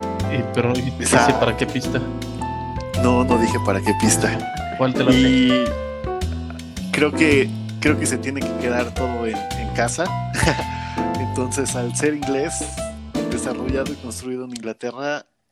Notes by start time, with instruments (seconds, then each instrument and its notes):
Already playing: upright bass F2, grand piano G3 A3 C4 E4 A4 C5 E5 A5
0.03 ride
0.20 upright bass G2, grand piano G5, kick, ride
0.24 grand piano G4 C5 E5
0.74 upright bass E2, kick, hi-hat pedal, ride
1.11 grand piano F#3 B3 C4 D4 A4 C5 E5 A5, ride
1.29 upright bass D2, kick, ride
1.34 grand piano B4 E5 F#5 B5
1.47 upright bass C2
1.65 upright bass A1, snare
1.83 upright bass A1, grand piano F#3 B3 C4 E4, kick, hi-hat pedal, ride
2.22 ride
2.39 upright bass E1, grand piano A5, kick
2.76 grand piano C5, kick
2.93 upright bass F#1, grand piano E5, kick, hi-hat pedal, ride
3.29 grand piano F3 A3 B3 E4 A5, ride
3.48 upright bass G1, grand piano B5, kick, ride
3.86 grand piano A5
4.02 upright bass A1, grand piano F3 A3 B3 E4, kick, hi-hat pedal, ride
4.06 grand piano G5
4.39 grand piano F#5, muted upright bass stroke, ride
4.57 upright bass E2, grand piano F5, kick, ride
4.94 grand piano F3 G#3 B3 D4 G#4, muted upright bass stroke, snare
5.12 upright bass C2, grand piano B4, kick, hi-hat pedal, ride
5.49 grand piano D5, muted upright bass stroke, ride
5.66 upright bass D2, kick, ride
5.71 grand piano C5
6.04 grand piano F#4, kick
6.21 upright bass E2, kick, hi-hat pedal, ride
6.59 ride
6.76 upright bass F#2, kick, ride
7.13 grand piano F#3 B3 C4 E4
7.31 upright bass A2, kick, hi-hat pedal, ride
7.69 ride
7.86 upright bass G2, grand piano F3 A3 B3 E4, kick, ride
8.40 upright bass F2, grand piano F3 A3 B3 E4 E5, kick, hi-hat pedal, ride
8.60 snare
8.78 snare
8.96 upright bass E2, grand piano B4 F5, kick, ride
9.34 grand piano G5, snare
9.51 upright bass C2, kick, hi-hat pedal, ride
9.68 upright bass B1
9.86 upright bass G1, ride
10.05 upright bass B1, grand piano F5 B5, kick, ride
10.42 grand piano A5, kick, crash
10.58 upright bass E1, hi-hat pedal
10.97 grand piano F3 A3 B3 E4 F5 A5, ride
11.14 upright bass G1, kick, ride
11.68 upright bass B1, kick, hi-hat pedal, ride
12.04 muted upright bass stroke, ride
12.22 upright bass C2, grand piano E5 G5, kick, ride
12.61 snare
12.77 upright bass D2, grand piano E5, kick, hi-hat pedal, ride
13.14 grand piano E3 A3 A#3 D4 D5, muted upright bass stroke, snare, ride
13.31 upright bass E2, kick, ride
13.69 kick
13.86 upright bass F2, kick, hi-hat pedal, ride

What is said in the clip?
eh, pero no dijiste ese para qué pista. No, no dije para qué pista. ¿Cuál te la Y creo que creo que se tiene que quedar todo en, en casa. Entonces, al ser inglés, desarrollado y construido en Inglaterra,